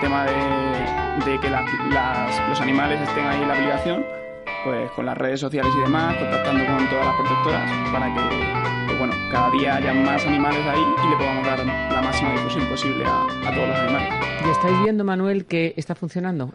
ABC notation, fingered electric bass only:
X:1
M:4/4
L:1/16
Q:"Swing 16ths" 1/4=129
K:G
V:1 name="Fingered electric bass" clef=bass
G,,,2 D,,4 D,,8 z2 | D,,2 A,,,4 A,,,8 z2 | z16 | C,,3 G,,6 C,,3 G,, z C,2 |
B,,,3 D,,6 B,,,3 D,, z G,,2 | C,,3 G,,6 C,,3 G,, z C,2 | B,,,3 D,,6 B,,,3 D,, z B,,,2 | C,,3 G,,6 C,,3 G,, z C,2 |]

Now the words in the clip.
tema de, de que las- las- los animales estén ahí en la aplicación, pues con las redes sociales y demás, contactando con todas las protectoras para que, pues bueno, cada día haya más animales ahí y le podamos dar la máxima difusión posible a, a todos los animales. ¿Y estáis viendo, Manuel, que está funcionando?